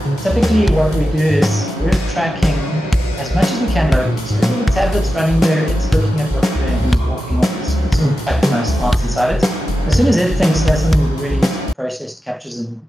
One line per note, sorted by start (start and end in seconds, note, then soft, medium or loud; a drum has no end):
0.05 0.15 C#3 medium
0.18 closed hi-hat medium
0.30 0.40 C#2 medium
0.42 0.61 D#2 loud
0.42 snare loud
0.42 closed hi-hat medium
0.67 0.86 G#1 medium
0.67 kick loud
0.67 open hi-hat medium
0.92 1.11 G#1 loud
0.92 closed hi-hat loud
1.18 closed hi-hat medium
1.30 1.39 G#2 loud
1.42 1.61 G#2 medium
1.42 snare loud
1.42 closed hi-hat medium
1.42 tambourine medium
1.68 closed hi-hat medium
1.80 1.89 G#1 medium
1.92 2.10 G#1 loud
1.92 kick loud
1.92 snare loud
1.92 crash medium
2.43 2.60 G#1 loud
2.43 kick loud
2.43 snare loud
2.43 crash medium
2.92 3.11 A#1 loud
2.92 kick loud
2.92 crash loud
3.18 closed hi-hat medium
3.30 3.40 A#1 loud
3.42 snare loud
3.42 closed hi-hat medium
3.42 tambourine medium
3.67 3.86 A#1 medium
3.67 closed hi-hat medium
3.92 3.98 A#2 soft
3.92 kick medium
3.92 closed hi-hat medium
4.05 4.15 A#2 loud
4.17 closed hi-hat medium
4.30 4.40 G#2 medium
4.42 4.52 A#2 loud
4.42 snare loud
4.42 closed hi-hat medium
4.42 tambourine medium
4.67 4.77 G#1 loud
4.67 kick loud
4.67 open hi-hat medium
4.80 4.90 F#1 medium
4.92 5.11 G#1 loud
4.92 closed hi-hat loud
5.18 closed hi-hat medium
5.30 5.40 G#1 loud
5.42 snare loud
5.42 closed hi-hat loud
5.42 tambourine medium
5.68 5.87 G#1 loud
5.68 closed hi-hat medium
5.92 6.11 G#2 loud
5.92 kick medium
5.92 closed hi-hat medium
6.18 closed hi-hat medium
6.30 6.40 G#1 medium
6.43 snare loud
6.43 closed hi-hat medium
6.43 tambourine medium
6.55 6.65 C2 medium
6.68 6.77 A#1 loud
6.68 open hi-hat medium
6.80 6.90 C2 medium
6.93 7.12 C#2 loud
6.93 kick loud
6.93 closed hi-hat loud
7.18 closed hi-hat medium
7.30 7.40 C#2 loud
7.43 snare loud
7.43 closed hi-hat medium
7.43 tambourine medium
7.67 7.86 C#2 loud
7.67 closed hi-hat medium
7.92 7.97 C#3 soft
7.92 kick medium
7.92 closed hi-hat medium
8.05 8.15 C#3 medium
8.18 closed hi-hat medium
8.30 8.39 C#2 medium
8.43 8.52 C#3 loud
8.43 snare loud
8.43 closed hi-hat medium
8.43 tambourine medium
8.67 8.77 C#2 medium
8.67 open hi-hat medium
8.80 8.90 D#1 medium
8.93 9.12 F1 loud
8.93 kick loud
8.93 closed hi-hat loud
9.18 closed hi-hat medium
9.30 9.40 F1 medium
9.43 snare loud
9.43 closed hi-hat loud
9.43 tambourine medium
9.68 9.86 F1 medium
9.68 closed hi-hat medium
9.92 10.11 F2 loud
9.92 kick medium
9.92 closed hi-hat medium
10.18 closed hi-hat medium
10.30 10.40 F1 loud
10.43 snare loud
10.43 closed hi-hat medium
10.43 tambourine medium
10.55 10.65 G#1 medium
10.68 10.77 F#1 medium
10.68 kick medium
10.68 open hi-hat medium
10.80 10.90 G#1 medium
10.93 11.11 A#1 loud
10.93 kick loud
10.93 closed hi-hat loud
11.18 closed hi-hat medium
11.30 11.40 A#1 loud
11.43 snare loud
11.43 closed hi-hat medium
11.43 tambourine medium
11.68 11.73 A#1 medium
11.68 closed hi-hat medium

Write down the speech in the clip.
typically, what we do is we're tracking as much as we can locally. So little tablets running there, it's looking at what you're doing, who's walking, what. It's got some quite nice smarts inside it. As soon as it thinks has something that really needs to be processed, captures and